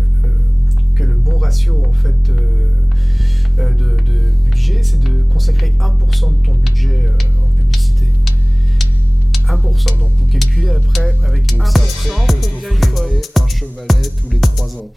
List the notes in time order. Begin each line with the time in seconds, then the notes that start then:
Already playing: F1
0.24 closed hi-hat
0.77 closed hi-hat
1.31 closed hi-hat
1.84 closed hi-hat
2.38 closed hi-hat
2.92 closed hi-hat
3.18 F1
3.45 closed hi-hat
3.99 closed hi-hat
4.52 closed hi-hat
5.06 closed hi-hat
5.59 closed hi-hat
6.13 closed hi-hat
6.67 closed hi-hat
7.20 closed hi-hat
7.74 closed hi-hat
8.27 closed hi-hat
8.81 closed hi-hat
9.34 closed hi-hat
9.88 closed hi-hat
10.42 closed hi-hat
10.95 closed hi-hat
11.49 closed hi-hat
11.76 F1, kick, crash, cabasa
11.89 cabasa
12.16 F1
12.29 kick, cabasa
12.43 cabasa
12.70 F1
12.83 kick, cabasa
12.96 cabasa
13.09 F1
13.23 cabasa
13.36 kick, cabasa
13.50 D#1, cabasa
13.90 F1, kick, cabasa
14.04 cabasa
14.30 F1
14.43 kick, cabasa
14.57 cabasa